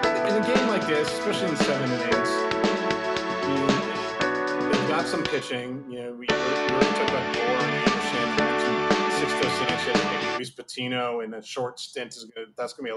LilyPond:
<<
  \new Staff \with { instrumentName = "Analog synth pad" } { \time 4/4 \key d \major \tempo 4 = 115 <a b e'>1 | <fis a' cis''>1 | <d b>2 r2 | <fis' d'' a'' d'''>1~ |
<fis' d'' a'' d'''>1 | }
  \new Staff \with { instrumentName = "Grand piano" } { \time 4/4 \key d \major <b e' a' e''>1 | <a e' fis' cis''>1 | <b d' fis' cis''>2 r2 | <a d' fis' d''>1 |
<a d' fis' d''>1 | }
  \new Staff \with { instrumentName = "Overdriven electric guitar" } { \time 4/4 \key d \major r1 | r1 | r1 | <d a d'>4 <d a d'>4 <d a d'>4. <a d'>8 |
<d a d'>4 <d a d'>4 <d a d'>4. <a d'>8 | }
  \new Staff \with { instrumentName = "FM bass" } { \clef bass \time 4/4 \key d \major a,,8 r16 a,,16 r8 a,,8 b,,8 a,,8 fis,,8 e,,8 | fis,,8 r16 fis,,16 r8 a,,8 r16 fis,,16 fis,8 fis,,8 a,,8 | b,,8 r16 b,,16 r8 b,,8 r2 | d,8 r16 d,16 r8 fis,8 r16 d,16 d8 d,8 cis,8 |
d,8 r16 d,16 r8 d,8 fis,8 e,8 d,8 a,,8 | }
  \new DrumStaff \with { instrumentName = "Drums" } \drummode { \time 4/4 <hh bd>16 hh16 hh16 hh16 sn16 hh16 hh16 hh16 <hh bd>16 hh16 hh16 hh16 sn16 hh16 hho16 hh16 | <hh bd>16 hh16 hh16 <hh bd>16 sn16 hh16 <hh bd>16 hh16 <hh bd>16 hh16 hh16 hh16 sn16 hh16 hho16 hh16 | <hh bd>16 hh16 hh16 hh16 sn16 hh16 hh16 hh16 <cymc bd>4 r4 | <cymc bd>8 hh16 bd16 <hh sn tamb>8 <hh bd>8 <hh bd>8 hh8 <hh sn tamb>8 hho8 |
<hh bd>8 hh8 <hh sn tamb>8 hh8 <hh bd>16 hh16 <hh bd>8 <hh sn tamb>8 hho8 | }
>>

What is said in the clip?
in a game like this, especially in seven innings, uh, I mean, it, they've got some pitching. You know, we we already talked about Gore and Anderson. I mentioned Sixto Sanchez. I think Luis Patino in a short stint is gonna, that's going to be a